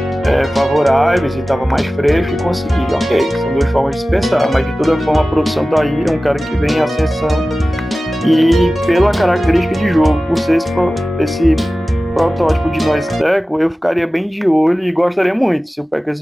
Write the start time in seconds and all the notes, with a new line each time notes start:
Already playing: F#1 F#3 A#3 C#4 F#4
0.12 snare
0.23 F1 F4 G#4, kick, closed hi-hat
0.44 A#4
0.54 C#4 C#5, snare, closed hi-hat
0.76 A#4
0.85 F#1 A#3, closed hi-hat
1.16 F#1 F#3, closed hi-hat
1.47 A#3, closed hi-hat
1.64 C#2, kick
1.77 F#2, snare, closed hi-hat
2.08 F#1 A#3 G#4, kick, closed hi-hat
2.28 F#4
2.38 F#1 C#4, closed hi-hat
2.57 snare
2.69 F1 F4 G#4, kick, closed hi-hat
2.89 A#4
3.00 C#4 C#5, snare, closed hi-hat
3.19 A#4
3.31 A#1 A#3, closed hi-hat
3.61 B1, kick, closed hi-hat
3.91 A#3, closed hi-hat
4.09 F#2, kick
4.23 B2 F#4 B4, snare, closed hi-hat
4.40 C#5
4.52 B1 B4, kick, closed hi-hat
4.84 B1 D#4 A#4, closed hi-hat
5.00 F#4, snare
5.14 F#1 F#4 G#4, kick, closed hi-hat
5.46 D#4, snare, closed hi-hat
5.76 A#1 A#3, closed hi-hat
6.06 B1 B2, closed hi-hat
6.38 A#3 A#4, closed hi-hat
6.54 F#2, kick
6.67 B2 F#4 B4, snare, closed hi-hat
6.89 D#5
6.99 B1 A#3, kick, closed hi-hat
7.11 C#5
7.29 D#4 D#5, kick, closed hi-hat
7.46 B1
7.51 A#4
7.60 F#1 F#4, kick, closed hi-hat
7.73 B1 C#5
7.91 D#4 D#5, snare, closed hi-hat
8.06 B1
8.12 C#5
8.20 B2 A#3, closed hi-hat
8.33 B4
8.51 F#1 F#3 A#4, kick, closed hi-hat, tambourine
8.76 C#5
8.82 A#3, closed hi-hat, tambourine
8.95 A#4
8.99 C#2, kick
9.13 F#2 F4 F#4, snare, closed hi-hat, tambourine
9.36 G#4
9.43 F#1 A#3, kick, closed hi-hat, tambourine
9.55 A#4
9.73 F#1 C#4 C#5, closed hi-hat, tambourine
9.93 snare
10.04 F1 F4, kick, closed hi-hat, tambourine
10.35 C#4, snare, closed hi-hat, tambourine
10.65 F1 A#3, closed hi-hat, tambourine
10.96 F#1 F#3, closed hi-hat, tambourine
11.26 A#3, closed hi-hat, tambourine
11.44 C#2, kick
11.58 F#2 F4, snare, closed hi-hat, tambourine
11.88 F#1 A#3, kick, closed hi-hat
12.19 F#1 C#4, closed hi-hat, tambourine
12.36 snare
12.49 F1 F4, kick, closed hi-hat, tambourine
12.79 C#4 D#5, snare, closed hi-hat, tambourine
13.10 A#1 A#3 F5, closed hi-hat, tambourine